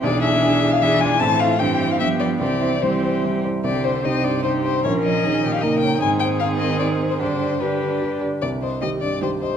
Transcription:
X:1
M:3/4
L:1/16
Q:1/4=151
K:C
V:1 name="Violin"
d2 e4- e f e2 ^g2 | a2 f2 g3 f e2 d2 | d4 c4 z4 | [K:Cm] d2 c2 e2 d2 c2 c2 |
_d2 e4- e f e2 g2 | a2 g2 f2 e2 d3 c | c4 =B6 z2 | d2 c2 e2 d2 c2 c2 |]
V:2 name="Violin"
^G8 G2 F2 | E2 F2 G4 G4 | G4 G6 z2 | [K:Cm] G4 G4 G4 |
B4 A2 G2 B4 | A12 | G4 G6 z2 | z4 G4 G4 |]
V:3 name="Grand piano"
B,,,2 [E^G]2 [DEG]2 [EG]2 [DEG]2 [EG]2 | A,,2 [EA]2 G,,2 [Ec]2 G,,2 [FB]2 | C,,2 [Ec]2 [G,Ec]2 [Ec]2 [G,Ec]2 [Ec]2 | [K:Cm] C,,2 c2 E2 G,,2 E2 c2 |
B,,,2 _d2 E2 B,,2 E2 d2 | A,,2 c2 E2 E,2 E2 c2 | G,,2 d2 G2 D,2 G2 d2 | C,,2 e2 G2 G,,2 G2 e2 |]
V:4 name="Viola"
D8 D4 | C4 C4 B,4 | C4 C6 z2 | [K:Cm] C12 |
_D8 B,4 | C12 | D4 D6 z2 | z4 C4 C4 |]
V:5 name="Cello" clef=bass
E,8 E,4 | E,4 E,4 F,4 | E,4 E,6 z2 | [K:Cm] D,4 C,8 |
F,4 E,4 _D,4 | E,12 | D,4 D,6 z2 | z4 E,4 E,4 |]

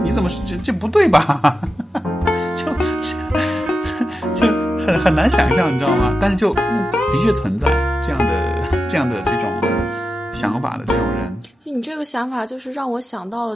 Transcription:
X:1
M:4/4
L:1/8
Q:"Swing" 1/4=111
K:Bbm
V:1 name="Hollow-body jazz guitar"
z8 | =A2 G2 E G2 z | E2 G A B G2 z | A c2 z B2 A2 |
G2 A B4 z | B z6 z |]
V:2 name="Alto saxophone"
z8 | F2 E2 C E2 z | B,2 E F G E2 z | F A2 z F2 F2 |
D2 F F4 z | F z6 z |]
V:3 name="Grand piano"
[A,B,CDF]2 z4 z [F,=A,CEF]- | [F,=A,CEF]2 z4 z [G,B,DEF]- | [G,B,DEF]2 z3 [G,B,DEF] z2 | z8 |
z3 [A,B,CDF] z4 | [A,B,CDF] z6 z |]
V:4 name="Upright bass" clef=bass
(3D,, B,,, A,,, F,,2 A,,2 G,,2 | F,,2 E,,2 G,, z F,,2 | E,,2 D,,2 G,,,2 A,,, z | B,,,2 C,, z D,,2 E,,2 |
F,,2 G,,2 A,,2 B,,2 | B,,, z6 z |]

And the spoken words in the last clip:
你怎么是这这不对吧？就就很很难想象，你知道吗？但是就嗯，的确存在这样的这样的这种想法的这种人。就你这个想法，就是让我想到了。